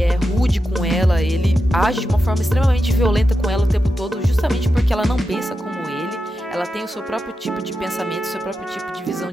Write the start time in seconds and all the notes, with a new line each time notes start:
Already playing: A1 F#3 F#4 A4 F#5
0.10 cross-stick, shaker
0.22 snare, open hi-hat, shaker
0.37 B1, shaker
0.49 kick, shaker
0.64 shaker
0.75 A1, cross-stick, open hi-hat, shaker
0.91 snare
1.03 D2 D3 B3 F#4 D5, kick, shaker
1.17 shaker
1.29 open hi-hat, shaker
1.44 D2, shaker
1.56 kick, shaker
1.71 kick, shaker
1.83 cross-stick, open hi-hat, shaker
1.98 cross-stick, shaker
2.10 E2, kick, shaker
2.24 shaker
2.36 open hi-hat, shaker
2.51 D2, cross-stick, shaker
2.63 D2, kick, shaker
2.78 shaker
2.90 B1 A4, open hi-hat, shaker
3.05 A1, cross-stick
3.17 B1, kick, shaker
3.32 shaker
3.44 cross-stick, open hi-hat, shaker
3.58 B1, shaker
3.70 kick, shaker
3.85 kick, shaker
3.97 open hi-hat, shaker
4.12 cross-stick, shaker
4.24 C#2, kick, shaker
4.38 cross-stick, shaker
4.51 cross-stick, snare, open hi-hat, shaker
4.66 D2, shaker
4.77 B1, kick, snare, shaker
4.92 shaker
5.04 B1, snare, open hi-hat, shaker
5.19 snare, shaker
5.31 F#3 A3 C#4 E4 F#4 A4 C#5 E5 G#5, shaker
5.46 shaker
5.58 A4, shaker
5.73 shaker
5.85 shaker
5.99 shaker
6.11 shaker
6.26 shaker
6.38 E4, shaker
6.53 shaker
6.65 shaker
6.80 shaker
6.91 C#4, shaker
7.06 shaker
7.18 shaker
7.45 F#3 A3 C#4 E4 A4, shaker
7.60 shaker
7.72 A4, shaker
7.87 shaker
7.99 shaker
8.13 shaker
8.26 shaker
8.40 shaker
8.53 F#4, shaker
8.67 shaker
8.79 shaker
8.94 shaker
9.06 E3 A3 B3 C#4 G4 A5, shaker
9.21 shaker